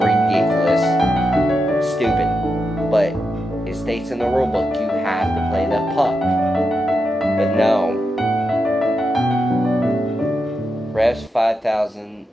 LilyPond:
\new Staff \with { instrumentName = "Grand piano" } { \time 3/4 \key d \major \tempo 4 = 177 << { fis''4 e''8 d''8 e''8 fis''8 | g''8 fis''8 e''8 cis''8 d''4 | fis''2 e''4~ | e''2 r4 |
fis''4 e''8 d''8 e''8 fis''8 | g''8 fis''8 e''8 a''8 g''8 e''8 | fis''8 d''8 e''8 fis''8 e''8 d''8 | e''8 cis''8 d''4. r8 |
fis''4 e''8 d''8 e''8 fis''8 | g''8 fis''4 d''8 e''4 | d''2. | } \\ { a,4 <e cis' a'>4 <e cis' a'>4 | b,,4 <d d' fis'>4 <d d' fis'>4 | a,,4 <e d' a'>4 <e d' a'>4 | a,,4 <a cis' a'>4 <a cis' a'>4 |
d,4 <a d' a'>4 <a d' a'>4 | e,4 <e cis' g'>4 <e cis' g'>4 | fis,4 <a d' a'>4 <a d' a'>4 | g,4 <b d' g'>4 <b d' g'>4 |
a,4 <a cis' e'>4 <a cis' e'>4 | b,4 <fis b d'>4 <a, a cis' g'>4 | <d d' fis'>4 a,4 d,4 | } >> }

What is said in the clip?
ridiculous, stupid. But it states in the rulebook you have to play the puck. But no. Refs 5000